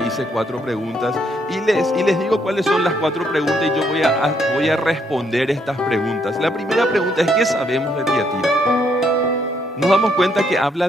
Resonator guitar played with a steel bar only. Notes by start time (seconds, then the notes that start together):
Already playing: D5
0.86 C#5
2.66 A4
3.25 G4
3.47 C#5
3.81 D#5
4.03 E5
4.40 C#5
6.71 B4
7.17 A4
7.28 E5
8.07 D5
8.43 D5
9.02 E5
9.82 D5
10.39 C5